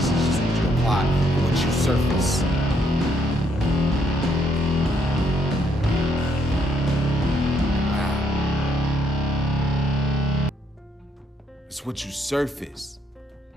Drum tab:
CC |----------------|----------------|----------------|x---------------|
HH |----------------|o-o-o-o-o-o-o-o-|o-o-o-o-o-o-o-o-|----------------|
SD |-ooo-o--oooo----|----o-------o---|----o-------o---|----------------|
T1 |o---------------|----------------|----------------|----------------|
T2 |------o---------|----------------|----------------|----------------|
FT |------------o-o-|----------------|----------------|----------------|
BD |----o--o-----o-o|o-o-----o-o-----|o-o---o---o---o-|o---------------|